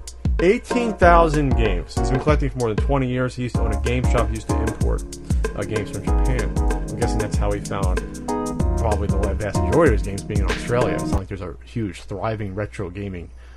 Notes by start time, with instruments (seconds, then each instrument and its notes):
0.08 closed hi-hat
0.25 kick
0.39 cross-stick
0.70 synth stab F#3 D#4 F4, cross-stick, closed hi-hat
1.02 808-style bass F#1, synth stab A#3 C#4 F#4, kick
1.34 cross-stick, closed hi-hat
1.51 808-style bass F1, synth stab A#3 C#4 F#4, kick
1.65 cross-stick
1.97 808-style bass F#1, synth stab A#3 C#4 F#4, closed hi-hat
2.15 cross-stick
2.28 kick
2.60 closed hi-hat
2.78 kick, cross-stick
3.54 808-style bass C#2, ambient pad D#3 F3 G#3 C#4 F4, synth stab C#4 D#4 F4, kick, shaker
3.73 shaker
3.86 cross-stick, closed hi-hat, shaker
4.04 808-style bass B1, synth stab C#4 D#4 F4, kick, shaker
4.18 cross-stick, shaker
4.36 shaker
4.49 808-style bass C#2, synth stab C#4 D#4 F4, closed hi-hat, shaker
4.67 cross-stick, shaker
4.81 kick, shaker
4.99 shaker
5.13 closed hi-hat, shaker
5.30 kick, shaker
5.44 cross-stick, shaker
5.62 shaker
5.76 cross-stick, closed hi-hat, shaker
5.94 shaker
6.07 808-style bass G#1, synth stab B3 D#4 G#4, ambient pad B3, kick, shaker
6.25 shaker
6.39 cross-stick, closed hi-hat, shaker
6.56 808-style bass F#1, synth stab B3 D#4 G#4, kick, shaker
6.71 cross-stick, shaker
6.88 shaker
7.02 808-style bass G#1, synth stab B3 D#4 G#4, closed hi-hat, shaker
7.20 cross-stick, shaker
7.34 kick, shaker
7.51 shaker
7.65 closed hi-hat, shaker
7.83 kick, shaker
7.97 cross-stick, shaker
8.15 shaker
8.28 synth stab B3 D#4 G#4, closed hi-hat, shaker
8.46 shaker
8.60 808-style bass D#2, ambient pad F3 F#3 A#3 F4, synth stab F#3 D#4 F4, kick, swell, shaker
8.78 shaker
8.92 cross-stick, closed hi-hat, shaker
9.09 808-style bass C#2, synth stab F#3 D#4 F4, kick, shaker
9.23 cross-stick, shaker
9.41 shaker
9.55 808-style bass D#2, synth stab F#3 D#4 F4, closed hi-hat, shaker
9.73 cross-stick, shaker
9.86 kick, shaker
10.04 shaker
10.18 closed hi-hat, shaker
10.36 kick, shaker
10.49 cross-stick, clap, shaker
10.67 shaker
10.81 synth stab F#3 D#4 F4, cross-stick, closed hi-hat, shaker
10.99 shaker
11.12 808-style bass F#1, synth stab A#3 C#4 F#4, ambient pad A#3 C#4, kick, shaker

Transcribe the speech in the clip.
18,000 games. He's been collecting for more than 20 years. He used to own a game shop. He used to import uh, games from Japan. I'm guessing that's how he found probably the vast majority of his games being in Australia. It's not like there's a huge, thriving retro gaming